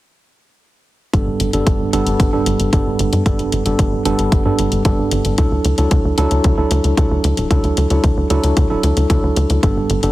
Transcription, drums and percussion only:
1.14 kick loud
1.14 closed hi-hat medium
1.40 closed hi-hat medium
1.53 closed hi-hat medium
1.67 kick loud
1.67 closed hi-hat medium
1.93 closed hi-hat medium
2.07 closed hi-hat medium
2.20 kick loud
2.20 closed hi-hat medium
2.46 closed hi-hat medium
2.60 closed hi-hat medium
2.73 kick loud
2.73 closed hi-hat medium
2.99 closed hi-hat medium
3.13 closed hi-hat medium
3.26 kick loud
3.26 closed hi-hat medium
3.39 closed hi-hat soft
3.52 closed hi-hat medium
3.66 closed hi-hat medium
3.79 kick loud
3.79 closed hi-hat medium
4.05 closed hi-hat medium
4.19 closed hi-hat medium
4.32 kick loud
4.32 closed hi-hat medium
4.59 closed hi-hat medium
4.72 closed hi-hat medium
4.85 kick loud
4.85 closed hi-hat medium
5.11 closed hi-hat medium
5.25 closed hi-hat medium
5.38 kick loud
5.38 closed hi-hat medium
5.65 closed hi-hat medium
5.78 closed hi-hat medium
5.91 kick loud
5.91 closed hi-hat medium
6.18 closed hi-hat medium
6.31 closed hi-hat medium
6.44 kick loud
6.44 closed hi-hat medium
6.71 closed hi-hat medium
6.84 closed hi-hat soft
6.97 kick loud
6.97 closed hi-hat medium
7.24 closed hi-hat medium
7.37 closed hi-hat medium
7.51 kick loud
7.51 closed hi-hat medium
7.64 closed hi-hat soft
7.77 closed hi-hat medium
7.90 closed hi-hat soft
8.04 kick loud
8.04 closed hi-hat medium
8.30 closed hi-hat medium
8.44 closed hi-hat medium
8.57 kick loud
8.57 closed hi-hat medium
8.83 closed hi-hat medium
8.97 closed hi-hat soft
9.10 kick loud
9.10 closed hi-hat medium
9.36 closed hi-hat medium
9.50 closed hi-hat soft
9.63 kick loud
9.63 closed hi-hat medium
9.90 closed hi-hat medium
10.03 closed hi-hat soft

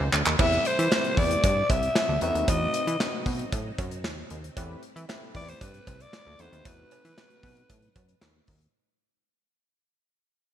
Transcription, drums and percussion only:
0.13 clap loud
0.26 clap loud
0.39 kick loud
0.39 crash medium
0.39 cowbell medium
0.52 closed hi-hat soft
0.65 closed hi-hat medium
0.79 closed hi-hat medium
0.92 snare loud
0.92 clap medium
0.92 cowbell medium
1.04 closed hi-hat soft
1.17 kick loud
1.17 open hi-hat medium
1.31 closed hi-hat soft
1.44 kick loud
1.44 closed hi-hat loud
1.44 cowbell medium
1.70 kick loud
1.70 closed hi-hat medium
1.70 cowbell medium
1.83 closed hi-hat medium
1.95 snare loud
1.95 clap medium
1.95 cowbell medium
2.21 closed hi-hat medium
2.35 closed hi-hat medium
2.48 kick loud
2.48 closed hi-hat loud
2.48 cowbell medium
2.74 closed hi-hat medium
2.87 closed hi-hat medium
3.00 snare loud
3.00 clap loud
3.00 cowbell medium
3.26 kick loud
3.26 open hi-hat medium
3.39 closed hi-hat medium
3.52 kick loud
3.52 closed hi-hat medium
3.52 cowbell medium
3.78 kick loud
3.78 closed hi-hat medium
3.78 cowbell medium
3.91 closed hi-hat medium
4.04 snare loud
4.04 clap medium
4.04 cowbell medium
4.30 closed hi-hat medium
4.44 closed hi-hat medium
4.57 kick loud
4.57 closed hi-hat loud
4.57 cowbell medium
4.83 closed hi-hat medium
4.97 closed hi-hat medium
5.09 snare loud
5.09 clap loud
5.09 cowbell medium
5.35 kick medium
5.35 open hi-hat medium
5.48 closed hi-hat medium
5.61 kick loud
5.61 closed hi-hat medium
5.61 cowbell medium
5.74 closed hi-hat soft
5.87 kick loud
5.87 closed hi-hat medium
5.87 cowbell medium
6.00 closed hi-hat medium
6.13 snare loud
6.13 clap medium
6.13 cowbell medium
6.39 closed hi-hat medium
6.53 closed hi-hat medium
6.65 kick loud
6.65 closed hi-hat loud
6.65 cowbell medium
6.91 closed hi-hat medium
6.91 cowbell medium
7.05 closed hi-hat medium
7.18 snare loud
7.18 clap loud
7.18 cowbell medium
7.30 closed hi-hat soft
7.43 kick medium
7.43 open hi-hat medium
7.57 closed hi-hat medium
7.70 kick loud
7.70 closed hi-hat medium
7.70 cowbell medium
7.82 closed hi-hat soft
7.96 kick loud
7.96 closed hi-hat medium
7.96 cowbell medium
8.09 closed hi-hat medium
8.21 snare loud
8.21 clap medium
8.21 cowbell medium
8.47 kick medium
8.47 open hi-hat medium
8.61 closed hi-hat soft

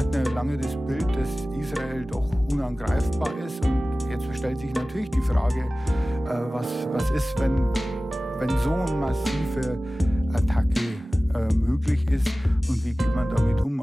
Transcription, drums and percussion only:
0.00 closed hi-hat medium
0.13 closed hi-hat medium
0.25 cross-stick medium
0.25 closed hi-hat medium
0.63 closed hi-hat medium
1.00 kick loud
1.00 closed hi-hat medium
1.38 closed hi-hat medium
1.75 cross-stick loud
1.75 closed hi-hat medium
2.13 kick medium
2.13 closed hi-hat medium
2.33 kick loud
2.50 closed hi-hat medium
2.87 kick medium
2.87 closed hi-hat medium
3.00 closed hi-hat medium
3.13 closed hi-hat medium
3.25 cross-stick medium
3.25 closed hi-hat medium
3.63 kick loud
3.63 closed hi-hat medium
4.00 closed hi-hat medium
4.37 closed hi-hat medium
4.75 cross-stick loud
4.75 closed hi-hat medium
5.13 kick medium
5.13 closed hi-hat medium
5.33 kick medium
5.50 closed hi-hat medium
5.87 kick medium
5.87 closed hi-hat medium
7.00 kick loud
7.00 closed hi-hat medium
7.37 kick loud
7.37 closed hi-hat medium
7.57 kick loud
7.75 snare loud
7.75 closed hi-hat medium
8.13 closed hi-hat medium
8.50 kick medium
8.50 closed hi-hat medium
8.87 closed hi-hat medium
9.08 kick medium
9.25 snare loud
9.25 closed hi-hat medium
9.63 closed hi-hat medium
10.00 kick loud
10.00 closed hi-hat medium
10.37 kick loud
10.37 closed hi-hat medium
10.58 kick loud
10.75 snare loud
10.75 closed hi-hat medium
11.13 kick medium
11.13 closed hi-hat medium
11.50 kick loud
11.50 closed hi-hat medium
11.88 closed hi-hat medium
12.08 kick medium
12.25 snare loud
12.25 closed hi-hat medium
12.45 kick loud
12.63 open hi-hat medium
13.00 kick loud
13.00 closed hi-hat medium
13.37 kick loud
13.37 closed hi-hat medium
13.58 kick loud

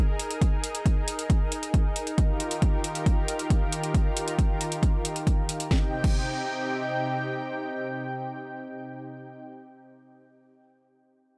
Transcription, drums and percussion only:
0.20 closed hi-hat medium
0.31 closed hi-hat medium
0.42 kick loud
0.42 closed hi-hat medium
0.64 closed hi-hat medium
0.75 closed hi-hat medium
0.86 kick loud
0.86 closed hi-hat medium
1.08 closed hi-hat medium
1.19 closed hi-hat medium
1.30 kick loud
1.30 closed hi-hat medium
1.52 closed hi-hat medium
1.63 closed hi-hat medium
1.74 kick loud
1.74 closed hi-hat medium
1.96 closed hi-hat medium
2.07 closed hi-hat medium
2.18 kick loud
2.18 closed hi-hat medium
2.40 closed hi-hat medium
2.51 closed hi-hat medium
2.62 kick loud
2.62 closed hi-hat medium
2.84 closed hi-hat medium
2.95 closed hi-hat medium
3.06 kick loud
3.06 closed hi-hat medium
3.28 closed hi-hat medium
3.39 closed hi-hat medium
3.50 kick loud
3.50 closed hi-hat medium
3.72 closed hi-hat medium
3.84 closed hi-hat medium
3.94 kick loud
3.94 closed hi-hat medium
4.17 closed hi-hat medium
4.28 closed hi-hat medium
4.39 kick loud
4.39 closed hi-hat medium
4.61 closed hi-hat medium
4.72 closed hi-hat medium
4.83 kick loud
4.83 closed hi-hat medium
5.05 closed hi-hat medium
5.16 closed hi-hat medium
5.27 kick loud
5.27 closed hi-hat medium
5.49 closed hi-hat medium
5.60 closed hi-hat medium
5.71 kick loud
5.71 snare medium
6.04 kick loud
6.04 crash medium

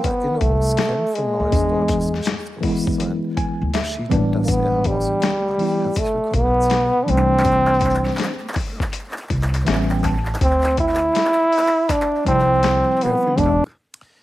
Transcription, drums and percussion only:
0.04 kick medium
0.04 closed hi-hat medium
0.41 kick medium
0.41 closed hi-hat medium
0.77 snare loud
0.77 closed hi-hat medium
1.15 closed hi-hat medium
1.52 kick loud
1.52 closed hi-hat medium
1.88 kick medium
1.88 closed hi-hat medium
2.14 snare soft
2.26 snare medium
2.26 closed hi-hat medium
2.63 kick medium
2.63 open hi-hat soft
2.87 kick medium
3.00 closed hi-hat medium
3.37 kick medium
3.37 closed hi-hat medium
3.73 snare loud
3.73 closed hi-hat medium
4.11 kick medium
4.11 closed hi-hat medium
4.48 kick loud
4.48 closed hi-hat medium
4.84 kick medium
4.84 closed hi-hat medium
5.22 snare loud
5.22 closed hi-hat medium
5.59 open hi-hat soft
5.96 kick medium
5.96 closed hi-hat medium
6.34 kick medium
6.34 closed hi-hat medium
6.70 snare loud
6.70 closed hi-hat medium
7.08 closed hi-hat medium
7.45 kick loud
7.45 closed hi-hat medium
7.81 kick medium
7.81 closed hi-hat medium
8.07 snare soft
8.18 snare loud
8.18 closed hi-hat medium
8.56 kick medium
8.56 open hi-hat soft
8.80 kick medium
8.93 closed hi-hat medium
9.30 kick medium
9.30 closed hi-hat medium
9.54 closed hi-hat soft
9.67 snare loud
9.67 closed hi-hat medium
10.04 kick medium
10.04 closed hi-hat medium
10.41 kick loud
10.41 closed hi-hat medium
10.77 kick medium
10.77 closed hi-hat medium
11.15 snare medium
11.15 closed hi-hat medium
11.52 open hi-hat soft
11.89 kick medium
11.89 closed hi-hat medium
12.26 kick medium
12.26 closed hi-hat medium
12.63 snare loud
12.63 closed hi-hat medium
13.01 closed hi-hat medium
13.38 kick loud
13.38 closed hi-hat medium

